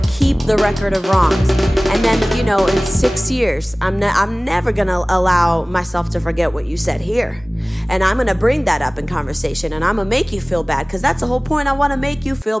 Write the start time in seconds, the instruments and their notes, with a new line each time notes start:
0.04 kick, closed hi-hat
0.22 detuned saw bass E1, kick, closed hi-hat
0.40 closed hi-hat
0.58 snare, closed hi-hat
0.76 closed hi-hat
0.95 closed hi-hat
1.04 snare
1.13 kick, closed hi-hat
1.22 detuned saw bass B1, snare
1.31 snare, closed hi-hat
1.40 kick
1.49 snare, closed hi-hat
1.59 snare, closed hi-hat
1.63 snare, closed hi-hat
1.67 detuned saw bass E1, kick
1.77 snare
1.86 snare, closed hi-hat
1.95 snare, closed hi-hat
2.04 snare, closed hi-hat
2.13 snare, closed hi-hat
2.22 snare, closed hi-hat
2.31 snare, closed hi-hat
2.40 detuned saw bass B1
2.58 detuned saw bass E1, snare, closed hi-hat
2.68 snare
2.77 snare
2.86 closed hi-hat
2.95 detuned saw bass E1, kick
3.04 snare
3.13 detuned saw bass A1
8.94 detuned saw bass E1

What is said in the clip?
keep the record of wrongs. And then, you know, in six years, I'm, ne- I'm never going to allow myself to forget what you said here. And I'm going to bring that up in conversation and I'm going to make you feel bad because that's the whole point. I want to make you feel